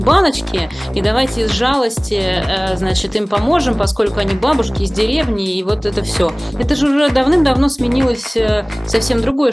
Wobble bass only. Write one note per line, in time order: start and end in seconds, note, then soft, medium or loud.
0.34 0.69 A1 loud
0.71 1.03 C2 loud
1.04 1.26 A1 medium
1.27 1.72 A1 loud
1.97 2.08 A1 loud
2.10 2.42 A1 loud
2.44 2.78 A1 loud
2.80 3.12 G1 loud
3.37 3.82 A1 loud
4.06 4.41 A1 loud
4.43 4.87 C2 loud
4.90 5.11 A1 loud
5.13 5.34 A1 loud
5.69 5.80 A1 loud
5.83 6.14 A1 loud
6.16 6.50 A1 loud
6.52 6.84 G1 medium
7.09 7.54 A1 loud
7.79 8.13 A1 loud
8.38 8.47 A1 loud
8.48 8.93 A1 medium
8.95 9.30 A1 loud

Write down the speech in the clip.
баночки, и давайте из жалости, значит, им поможем, поскольку они бабушки из деревни, и вот это все. Это же уже давным-давно сменилось совсем другой